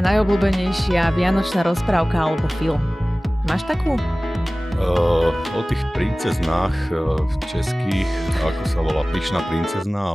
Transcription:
<<
  \new Staff \with { instrumentName = "Synth arpeggio sound" } { \time 4/4 \key e \major \tempo 4 = 122 r1 | r1 | r1 | r1 |
e'16 r8 dis'''16 r16 e'16 b'16 gis''16 dis'''16 e'''16 e'16 r16 gis''16 dis'''16 r16 a'16 | }
  \new Staff \with { instrumentName = "Clean electric guitar" } { \time 4/4 \key e \major r4 fis'16 gis'8 b'16 cis''4 b'16 b'16 gis'8~ | gis'2. e'8 fis'8 | e'2 gis'8 b'8 gis'4 | dis'2. dis'8 fis'8 |
e'2 gis'8 b'8 gis'8 a'8 | }
  \new Staff \with { instrumentName = "Grand piano" } { \time 4/4 \key e \major <b dis' e' gis'>8 <b dis' e' gis'>8 <b dis' e' fis'>8. r16 <b dis' e' gis'>8 <b dis' e' gis'>4 <a cis' e' gis'>8~ | <a cis' e' gis'>16 r16 <a cis' e' gis'>16 <a cis' e' b'>4. r4. r16 | <b dis' e' gis'>8 <b dis' e' gis'>8 <b e' b' dis''>8. r16 <b dis' e' gis'>8 <b dis' e' b'>4~ <b dis' e' b'>16 r16 | <b dis' fis' a'>8 <b dis' fis' a'>16 <b dis' fis'>4. r16 b''8 gis''8 dis''8 |
<b e' gis'>8. r16 <b e' gis' dis''>8. r16 <b dis' e' gis'>8. r16 <b dis' e' gis'>8 <a cis' e' gis'>8 | }
  \new Staff \with { instrumentName = "Analog synth pad" } { \time 4/4 \key e \major << { r1 | r1 | r1 | r1 |
<e b dis''>2.~ <e b dis''>8 <e a cis''>8 | } \\ { r1 | r1 | r1 | r1 |
gis'1 | } >> }
  \new Staff \with { instrumentName = "Fingered electric bass" } { \clef bass \time 4/4 \key e \major e,,8 r16 e,16 r8 e,,8 gis,,8 r4 a,,8 | a,,8 r16 a,16 r8 a,,8 a,,8 r8 a,16 r16 a,,16 f,,16 | e,8 r16 e16 r8 e,8 gis,8 r4 c,8 | b,,8 r16 b,16 r8 cis,8 r16 b,,16 b,,16 cis,16 r16 b,,16 b,8 |
r1 | }
  \new DrumStaff \with { instrumentName = "Drums" } \drummode { \time 4/4 bd8. bd16 <hc sn>8 bd8 bd4 <hc sn>4 | r8. bd16 <hc sn>4 r8 bd8 <hc sn>8 bd8 | bd8. bd16 <hc sn>8 bd8 bd4 <hc sn>4 | r8. bd16 <hc sn>4 r8 bd8 <hc sn>4 |
<cymc bd sn>8. bd16 sn8 bd8 <bd sn>4 sn4 | }
>>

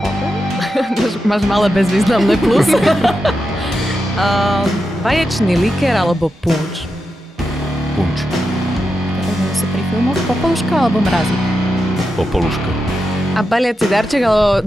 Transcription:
<<
  \new Staff \with { instrumentName = "Lead electric guitar" } { \time 4/4 \key b \phrygian \tempo 4 = 66 g''4 r2. | r1 | r1 | r1 | }
  \new Staff \with { instrumentName = "Distorted electric guitar" } { \clef bass \time 4/4 \key b \phrygian <g, d g>8 r4 <c g c'>4 <c g c'>8 <g, d g>8 <d a d'>8 | <b,, fis, b,>4 <b,, fis,>8 <d, a, d>8 <fis, cis fis>8 r4. | <d, a, d>4 <b,, fis, b,>8 <fis, cis fis>4. <b,, fis, b,>4 | <b,, fis, b,>4 <b,, fis,>8 <d, a, d>8 <fis, cis fis>8 r4. | }
  \new Staff \with { instrumentName = "Distorted electric guitar" } { \clef bass \time 4/4 \key b \phrygian <g, d g>8 r4 <c g c'>4 <c g c'>8 <g, d g>8 <d a d'>8 | <b,, fis, b,>4 <b,, fis,>8 <d, a, d>8 <fis, cis fis>8 r4. | <d, a, d>4 <b,, fis, b,>8 <fis, cis fis>4. <b,, fis, b,>4 | <b,, fis, b,>4 <b,, fis,>8 <d, a, d>8 <fis, cis fis>8 r4. | }
  \new Staff \with { instrumentName = "Overdriven electric guitar" } { \clef bass \time 4/4 \key b \phrygian r1 | r1 | r1 | <b,, fis, b,>4 <b,, fis,>8 <d, a, d>8 <fis, cis fis>8 r4. | }
  \new Staff \with { instrumentName = "Picked electric bass" } { \clef bass \time 4/4 \key b \phrygian g,,8 r4 c,4 c,8 g,,8 d,8 | b,,,4 b,,,8 d,,8 fis,,8 r4. | d,,4 b,,,8 fis,,4. b,,,4 | b,,,4 b,,,8 d,,8 fis,,8 r4. | }
  \new DrumStaff \with { instrumentName = "Drums" } \drummode { \time 4/4 <bd cymr>8 cymr8 <cymr sn>8 <bd cymr>8 cymr8 <bd cymr>8 sn16 tommh16 toml16 tomfh16 | <cymc bd>4 <hho sn>8 <bd sn>8 <hho bd>4 <hho sn>4 | <hho bd>4 <hho sn>8 bd8 hho4 <hho sn>4 | <cymc bd>8. sn16 <hho sn>8 bd8 <hho bd>4 <hho sn>4 | }
>>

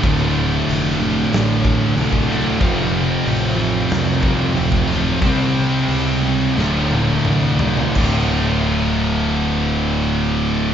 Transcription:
<<
  \new Staff \with { instrumentName = "Distorted electric guitar" } { \clef bass \time 4/4 \key d \minor \tempo 4 = 90 <d, a, d a f'>2.~ <d, a, d a f'>8 <d, a, d a f'>8 | <f, c f a c' f'>2.~ <f, c f a c' f'>8 <f, c f a c' f'>8 | <c g c' ees' g' c''>2 <d, a, d a f'>2 | <d, a, d a f'>1 | }
  \new Staff \with { instrumentName = "Distorted electric guitar" } { \clef bass \time 4/4 \key d \minor <d, a, d>4. <d, a, d>4. <d, a, d>4 | <f, c f>4. <f, c f>4. <f, c f>4 | <c g c'>4. <c g c'>8 <d, a, d>4. <d, a, d>8 | <d, a, d>1 | }
  \new Staff \with { instrumentName = "Distorted electric guitar" } { \clef bass \time 4/4 \key d \minor <d, a, d>2~ <d, a, d>8 <d, a, d>8 <d, a, d>4 | <f, c f>2~ <f, c f>8 <f, c f>8 <f, c f>4 | <c g c'>2 <d, a, d>2 | <d, a, d>1 | }
  \new Staff \with { instrumentName = "Picked electric bass" } { \clef bass \time 4/4 \key d \minor d,,4 f,,4 a,,4 c,4 | f,,4 a,,4 c,4 d,,4 | c,4 cis,4 d,,4 c,4 | d,,1 | }
  \new DrumStaff \with { instrumentName = "Drums" } \drummode { \time 4/4 <hho bd>4 hho4 <hho sn>8 bd8 hho16 bd16 sn8 | <hho bd>4 hho4 <hho sn>8 bd8 hho16 bd16 sn8 | <hho bd>4 hho4 sn8 tommh16 tommh16 toml8 tomfh16 tomfh16 | <cymc bd>4 r4 r4 r4 | }
>>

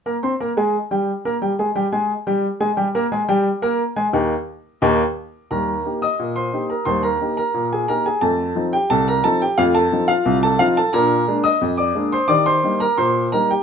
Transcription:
<<
  \new Staff \with { instrumentName = "Upright piano" } { \time 2/4 \key ees \major \tempo 4 = 88 <bes bes' bes''>16 <c' c'' c'''>16 <bes bes' bes''>16 <aes aes' aes''>8 <g g' g''>8 <bes bes' bes''>16 | <g g' g''>16 <aes aes' aes''>16 <g g' g''>16 <aes aes' aes''>8 <g g' g''>8 <aes aes' aes''>16 | <g g' g''>16 <bes bes' bes''>16 <aes aes' aes''>16 <g g' g''>8 <bes bes' bes''>8 <aes aes' aes''>16 | <ees, bes ees' g'>8 r8 <ees, bes ees' g'>8 r8 |
<bes' bes''>8. <ees'' ees'''>8 <c'' c'''>8 <bes' bes''>16 | <c'' c'''>16 <bes' bes''>8 <bes' bes''>8 <aes' aes''>16 <bes' bes''>16 <aes' aes''>16 | <a' a''>8. <g' g''>16 <a' a''>16 <bes' bes''>16 <a' a''>16 <g' g''>16 | <f' f''>16 <a' a''>8 <f' f''>8 <a' a''>16 <f' f''>16 <a' a''>16 |
<bes' bes''>8. <ees'' ees'''>8 <d'' d'''>8 <c'' c'''>16 | <d'' d'''>16 <c'' c'''>8 <bes' bes''>16 <c'' c'''>8 <bes' bes''>16 <g' g''>16 | }
  \new Staff \with { instrumentName = "Upright piano" } { \time 2/4 \key ees \major r2 | r2 | r2 | r2 |
<ees, g>8 <bes ees' g'>8 bes,8 <bes ees' g'>8 | <ees, g>8 <bes ees' g'>8 bes,8 <bes ees' g'>8 | <f, a>8 <f c' ees'>8 c,8 <f c' ees'>8 | <f, a>8 <f c' ees'>8 c,8 <f c' ees'>8 |
<bes, d'>8 <aes bes d'>8 f,8 <aes bes d'>8 | <ees g'>8 <g bes ees'>8 bes,8 <g bes ees'>8 | }
>>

